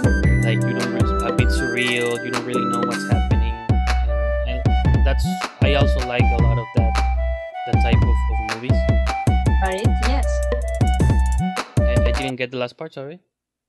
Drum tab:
HH |x-----------------------x-----------x-----------x-----------x-----------x-----------x-----------|x-----------x--x--x--x--x--x--x--x--x-----------x-----------x-----------x-----------o-----------|------------------------------------------------------------------------------------------------|------------------------------------------------------------------------------------------------|
CP |------------------------------------------------x-----------------------------------------------|------------------x-----------------------------x-----------------------------------x-----------|------------------------------------------------x-----------------------------------------------|------------------------------------------------x-----------------------------------x-----------|
SD |------------------------------------------------------------r-----------------r-----------------|------------------------------------------------------------------------------r-----------------|------------------------------------------------------------------------------------------------|------------------------------------------------------------------------------------------------|
BD |o-----------o-----------------------------------------------o-----------------------o-----------|------------------------------------------------------------------------------------------------|o-----------o-----------------------o-----------------------------------------------------------|o-----------o-----o-----------------------------------------o-----------o-----------------------|

HH |------------------------------------------------------------------------------------------------|------------------------------------------------------------------------------------------------|x-----------x-----------x---x---x---x-----------x-----------x-----------x-----------x---x---x---|x---x---x---o-----------x---x---x---x-----------x-----------x-----------x-----------x---x-------|
CP |------------------------------------------------x-----------------------------------------------|------------------------------------------------x-----------------------------------x-----------|------------------------------------------------x-----------------------------------------------|------------------------------------------------x-----------------------------------x-----------|
SD |------------------------------------------------------------------------------------------------|------------------------------------------------------------------------------------------------|------------------------------------------------------------------------------r-----------------|------------------------------------------------r-----------------------------r-----------------|
BD |o-----------o-----------------------o-----------------------------------------------------------|o-----------o-----o-----------------------------------------o-----------o-----------------------|o-----------o-----------------------o-----------------------------------------------------------|o-----------o-----o-----------------------------------------o-----------o-----------------------|